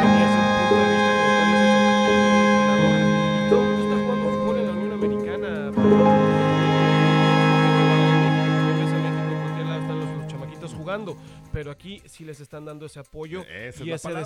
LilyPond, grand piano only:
\new Staff \with { instrumentName = "Grand piano" } { \time 4/4 \key aes \major \tempo 4 = 41 aes,8 aes'8 c''8 aes8 ees8 aes'8 c''8 aes8 | <aes, aes aes' c'' aes''>1 | }